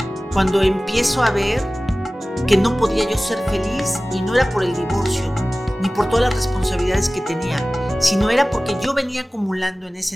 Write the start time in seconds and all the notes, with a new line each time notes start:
Already playing: E3 B3 C#4 F#4 G#4 D#5
0.00 C#4 E4 G#4 C#6, finger snap, cabasa, low woodblock
0.13 B4, open hi-hat
0.31 E1 C#4, cabasa
0.47 G#5, open hi-hat, cabasa, low woodblock
0.63 B4, kick, cabasa
0.79 F#5, open hi-hat
0.94 E2 C#4, cabasa
1.01 cabasa
1.06 cabasa
1.10 B1, open hi-hat, cabasa
1.26 B4 F#5, finger snap, cabasa
1.42 open hi-hat, low woodblock
1.57 E4 F#4, kick, cabasa
1.74 cabasa
1.89 F#1 F#3 F#5, kick, cabasa
2.05 open hi-hat, low woodblock
2.13 B4
2.20 E4 F#4 A#4, cabasa
2.31 A#5
2.37 E1, open hi-hat, cabasa
2.45 C#5
2.52 F#4 B4 F#5, finger snap, cabasa, low woodblock
2.69 open hi-hat
2.84 F#1 E4 C#5 E5, cabasa
3.00 G#5, open hi-hat, cabasa, low woodblock
3.15 C#5, kick, cabasa
3.31 F#5, open hi-hat
3.47 F#1 E4, kick, cabasa, low woodblock
3.63 open hi-hat, cabasa
3.78 A#1 C#5 F#5, finger snap, cabasa
3.95 open hi-hat, low woodblock
4.10 F#4, cabasa
4.27 open hi-hat, cabasa
4.35 open hi-hat
4.41 B1 B2 A#4 F#5, kick, open hi-hat, cabasa, low woodblock
4.51 open hi-hat
4.59 open hi-hat
4.72 D#4 G#4, cabasa
4.89 F#1 B3 G#5, open hi-hat, cabasa, low woodblock
4.94 open hi-hat
4.98 open hi-hat
5.02 F#4, open hi-hat
5.06 finger snap, open hi-hat, cabasa
5.09 open hi-hat
5.13 open hi-hat
5.17 F#5, open hi-hat
5.21 open hi-hat
5.36 B1 D#4, cabasa, low woodblock
5.52 open hi-hat, cabasa
5.55 cabasa
5.57 cabasa
5.62 cabasa
5.64 cabasa
5.67 B4 F#5, kick, cabasa
5.69 cabasa
5.84 open hi-hat, low woodblock
6.00 F#1 D#4 F#4, cabasa
6.15 F#1, open hi-hat, cabasa
6.31 B4 F#5, finger snap, cabasa, low woodblock
6.47 open hi-hat
6.62 F#4 G#4, kick, cabasa
6.79 G#5, open hi-hat, cabasa, low woodblock
6.94 E1 E3 G#4, kick, cabasa
7.11 F#5, open hi-hat
7.26 D#4 A#4, cabasa, low woodblock
7.42 B1 G#4, open hi-hat, cabasa
7.51 C#5
7.57 E4 B4 F#5, finger snap, cabasa
7.74 open hi-hat, low woodblock
7.89 E1 D#4 F#4 C#5, cabasa
8.05 open hi-hat, cabasa
8.21 B4 F#5, kick, cabasa, low woodblock
8.37 open hi-hat
8.52 E1 D#4, kick, cabasa
8.68 G#5, open hi-hat, cabasa, low woodblock
8.74 cabasa
8.79 cabasa